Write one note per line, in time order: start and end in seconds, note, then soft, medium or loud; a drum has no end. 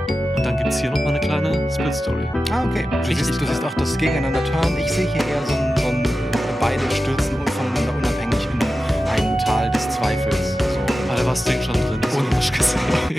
0.00 0.11 B4 medium
0.08 0.31 F#1 loud
0.08 2.33 F#3 medium
0.08 0.23 A3 medium
0.08 2.33 A3 medium
0.08 2.33 C#4 medium
0.08 0.23 C#4 medium
0.08 2.33 F#4 medium
0.08 0.24 F#4 medium
0.08 0.24 A4 loud
0.08 0.38 C#5 medium
0.37 0.83 C#2 medium
0.37 0.51 A3 medium
0.37 0.52 C#4 medium
0.37 0.52 F#4 medium
0.37 0.52 B4 medium
0.37 0.96 E5 loud
0.65 0.80 A3 medium
0.65 0.75 A3 medium
0.65 0.80 C#4 medium
0.65 0.76 C#4 medium
0.65 0.80 F#4 medium
0.65 0.76 F#4 medium
0.65 0.81 A4 medium
0.92 1.17 C#2 medium
0.92 1.08 A3 medium
0.92 1.08 C#4 medium
0.92 1.08 F#4 medium
0.92 1.08 A4 medium
0.92 1.24 D5 loud
1.21 1.45 F#2 medium
1.21 1.36 A3 medium
1.21 1.37 C#4 medium
1.21 1.37 F#4 medium
1.21 1.37 A4 medium
1.21 1.52 C#5 medium
1.49 1.96 C#2 medium
1.49 1.65 A3 medium
1.49 1.65 C#4 medium
1.49 1.65 F#4 medium
1.49 1.66 A4 medium
1.54 2.05 C#5 medium
1.78 1.93 A3 medium
1.78 1.89 A3 medium
1.78 1.93 C#4 medium
1.78 1.90 C#4 medium
1.78 1.94 F#4 medium
1.78 1.90 F#4 medium
1.78 1.94 A4 medium
2.06 2.30 D#1 medium
2.06 2.21 A3 medium
2.06 2.22 C#4 medium
2.06 2.22 F#4 medium
2.06 2.22 A4 medium
2.34 2.58 E1 medium
2.34 4.60 G3 medium
2.34 2.49 B3 loud
2.34 4.60 B3 medium
2.34 2.50 E4 medium
2.34 4.60 E4 medium
2.34 4.60 G4 medium
2.34 2.50 G4 loud
2.34 2.50 B4 loud
2.63 2.86 B1 medium
2.63 2.78 B3 medium
2.63 2.78 E4 medium
2.63 2.79 G4 medium
2.63 2.79 B4 medium
2.91 3.15 E2 medium
2.91 3.07 B3 medium
2.91 3.02 B3 medium
2.91 3.07 E4 medium
2.91 3.03 E4 medium
2.91 3.07 G4 medium
2.91 3.03 G4 medium
2.91 3.08 D5 loud
3.20 3.54 B1 medium
3.20 3.35 B3 medium
3.20 3.36 E4 medium
3.20 3.36 G4 medium
3.20 3.36 B4 medium
3.48 3.63 B3 medium
3.48 3.64 E4 medium
3.48 3.64 G4 medium
3.48 3.64 B4 loud
3.77 3.89 E2 medium
3.77 3.92 B3 loud
3.77 3.92 E4 loud
3.77 3.93 G4 loud
3.77 3.93 B4 loud
3.91 4.03 B1 medium
4.05 4.29 B1 medium
4.05 4.18 E3 medium
4.05 4.20 B3 medium
4.05 4.16 B3 medium
4.05 4.18 B3 medium
4.05 4.20 E4 medium
4.05 4.16 E4 medium
4.05 4.21 G4 medium
4.05 4.19 G4 medium
4.05 4.17 G4 medium
4.05 4.59 B4 medium
4.05 4.21 B4 loud
4.33 4.57 C#2 medium
4.33 4.52 E3 loud
4.33 4.52 B3 loud
4.33 4.49 B3 medium
4.33 4.49 E4 medium
4.33 4.52 G4 loud
4.33 4.49 G4 medium
4.33 4.50 B4 medium
4.61 4.86 D2 medium
4.61 6.88 F#3 medium
4.61 6.88 A3 medium
4.61 4.76 D4 medium
4.61 9.14 D4 medium
4.61 4.77 F#4 medium
4.61 6.88 F#4 medium
4.61 4.77 A4 medium
4.61 4.77 D5 loud
4.61 5.51 D5 medium
4.61 kick loud
4.61 closed hi-hat loud
4.90 5.37 A1 medium
4.90 5.05 D4 medium
4.90 5.05 F#4 medium
4.90 5.06 A4 medium
4.90 5.06 D5 medium
4.90 closed hi-hat medium
5.18 5.30 A3 medium
5.18 5.34 D4 medium
5.18 5.30 D4 medium
5.18 5.34 F#4 medium
5.18 5.30 F#4 medium
5.18 5.34 A4 medium
5.18 5.34 D5 medium
5.18 finger snap medium
5.18 snare loud
5.18 closed hi-hat medium
5.46 5.71 D2 medium
5.46 5.62 D4 medium
5.46 5.62 F#4 medium
5.46 5.62 A4 medium
5.46 5.63 D5 medium
5.46 closed hi-hat medium
5.50 5.78 E5 loud
5.76 5.99 D3 medium
5.76 5.91 D4 medium
5.76 5.91 F#4 medium
5.76 5.91 A4 medium
5.76 5.92 D5 medium
5.76 6.59 D5 medium
5.76 kick medium
5.76 closed hi-hat loud
6.03 6.50 A1 medium
6.03 6.19 D4 medium
6.03 6.19 F#4 medium
6.03 6.20 A4 medium
6.03 6.20 D5 loud
6.03 kick medium
6.03 snare soft
6.03 closed hi-hat medium
6.33 6.43 A3 medium
6.33 6.48 D4 medium
6.33 6.44 D4 medium
6.33 6.48 F#4 medium
6.33 6.44 F#4 medium
6.33 6.48 A4 medium
6.33 6.49 D5 loud
6.33 finger snap medium
6.33 snare loud
6.33 closed hi-hat medium
6.61 6.84 F#1 medium
6.61 6.76 D4 medium
6.61 6.76 F#4 medium
6.61 6.77 A4 medium
6.61 6.77 D5 loud
6.61 closed hi-hat medium
6.76 snare soft
6.89 7.13 G1 medium
6.89 9.15 G3 medium
6.89 9.15 B3 medium
6.89 7.04 D4 loud
6.89 9.15 G4 medium
6.89 7.05 G4 loud
6.89 7.05 B4 loud
6.89 7.05 D5 loud
6.89 closed hi-hat loud
7.17 7.41 D2 medium
7.17 7.33 D4 medium
7.17 7.33 G4 medium
7.17 7.33 B4 medium
7.17 7.34 D5 medium
7.17 kick medium
7.17 closed hi-hat medium
7.46 7.70 G2 loud
7.46 7.57 B3 medium
7.46 7.61 D4 medium
7.46 7.58 D4 medium
7.46 7.61 G4 medium
7.46 7.58 G4 medium
7.46 7.62 B4 medium
7.46 7.62 D5 loud
7.46 finger snap medium
7.46 snare loud
7.46 closed hi-hat medium
7.74 8.10 D2 medium
7.74 7.89 D4 medium
7.74 7.90 G4 medium
7.74 7.90 B4 medium
7.74 7.91 D5 loud
7.74 closed hi-hat medium
8.02 8.18 D4 medium
8.02 8.18 G4 medium
8.02 8.19 B4 medium
8.02 8.19 D5 loud
8.02 kick medium
8.02 closed hi-hat medium
8.31 8.43 G2 medium
8.31 8.46 D4 loud
8.31 8.47 G4 medium
8.31 8.47 B4 loud
8.31 8.47 D5 loud
8.31 kick loud
8.31 snare soft
8.31 closed hi-hat medium
8.47 8.58 D2 medium
8.59 8.91 D2 medium
8.59 8.71 B3 medium
8.59 8.75 D4 medium
8.59 8.71 D4 medium
8.59 8.75 G4 medium
8.59 8.72 G4 medium
8.59 8.75 B4 medium
8.59 8.76 D5 medium
8.59 9.20 E5 loud
8.59 finger snap loud
8.59 snare loud
8.59 closed hi-hat medium
8.88 9.12 F1 medium
8.88 9.04 D4 medium
8.88 9.04 G4 medium
8.88 9.04 B4 medium
8.88 9.05 D5 medium
8.88 kick medium
8.88 closed hi-hat medium
9.04 snare soft
9.16 9.40 F#1 loud
9.16 13.09 F#3 medium
9.16 11.43 A3 medium
9.16 11.43 C#4 medium
9.16 9.32 C#4 medium
9.16 13.09 F#4 medium
9.16 9.32 F#4 medium
9.16 9.33 A4 medium
9.16 9.33 C#5 loud
9.16 9.45 F#5 loud
9.16 kick loud
9.16 closed hi-hat loud
9.46 9.92 C#2 medium
9.46 9.61 C#4 medium
9.46 9.61 F#4 medium
9.46 9.62 A4 medium
9.46 9.62 C#5 medium
9.46 10.05 F#5 loud
9.46 closed hi-hat medium
9.74 9.85 A3 medium
9.74 9.89 C#4 medium
9.74 9.85 C#4 medium
9.74 9.89 F#4 medium
9.74 9.85 F#4 medium
9.74 9.90 A4 medium
9.74 9.90 C#5 medium
9.74 finger snap medium
9.74 snare loud
9.74 closed hi-hat medium
10.02 10.26 C#2 medium
10.02 10.18 C#4 medium
10.02 10.18 F#4 medium
10.02 10.18 A4 medium
10.02 11.13 C#5 medium
10.02 10.18 C#5 medium
10.02 closed hi-hat medium
10.31 10.54 F#2 loud
10.31 10.46 C#4 medium
10.31 10.46 F#4 medium
10.31 10.46 A4 medium
10.31 10.47 C#5 medium
10.31 kick medium
10.31 closed hi-hat loud
10.59 11.06 C#2 loud
10.59 10.74 C#4 loud
10.59 10.75 F#4 medium
10.59 10.75 A4 medium
10.59 10.75 C#5 loud
10.59 kick medium
10.59 snare soft
10.59 closed hi-hat medium
10.88 10.99 A3 medium
10.88 11.03 C#4 loud
10.88 10.99 C#4 medium
10.88 11.03 F#4 medium
10.88 10.99 F#4 medium
10.88 11.04 A4 loud
10.88 11.04 B4 loud
10.88 finger snap medium
10.88 snare loud
10.88 closed hi-hat medium
11.17 11.40 A#1 loud
11.17 11.32 C#4 medium
11.17 11.32 F#4 medium
11.17 11.33 A4 medium
11.17 11.33 C#5 medium
11.17 closed hi-hat medium
11.46 11.69 B1 loud
11.46 13.09 B3 medium
11.46 11.60 D#4 loud
11.46 13.09 D#4 medium
11.46 11.61 F#4 loud
11.46 11.61 B4 loud
11.46 11.61 D#5 loud
11.46 closed hi-hat loud
11.73 11.97 F#1 medium
11.73 11.89 D#4 medium
11.73 11.89 F#4 medium
11.73 11.89 B4 medium
11.73 11.90 D#5 medium
11.73 kick medium
11.73 closed hi-hat medium
12.02 12.26 B2 loud
12.02 12.12 B3 medium
12.02 12.17 D#4 medium
12.02 12.13 D#4 medium
12.02 12.18 F#4 medium
12.02 12.13 F#4 medium
12.02 12.18 B4 medium
12.02 12.18 D#5 medium
12.02 finger snap loud
12.02 snare loud
12.02 closed hi-hat medium
12.31 12.54 F#1 medium
12.31 12.46 D#4 medium
12.31 12.46 F#4 medium
12.31 12.46 B4 medium
12.31 12.47 F#5 medium
12.31 kick loud
12.31 closed hi-hat medium
12.59 12.74 D#4 medium
12.59 12.74 F#4 medium
12.59 12.75 B4 medium
12.59 12.75 D#5 loud
12.59 kick medium
12.59 snare medium
12.74 12.86 B1 medium
12.74 snare medium
12.87 13.00 D#2 medium
12.87 13.02 D#4 loud
12.87 13.03 F#4 loud
12.87 13.03 B4 loud
12.87 13.04 D#5 loud
12.87 snare medium
13.02 13.09 D#2 medium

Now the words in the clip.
und dann gibt's hier noch mal eine kleine Split-Story. Ah, okay. Du, Richtig siehst, du geil. siehst auch das Gegeneinander turn. Ich sehe hier eher so ein, so ein äh, beide stürzen voneinander unabhängig in ein Tal des Zweifels. So und Ah, da war Sting schon drin, Ohne- historisch gesehen.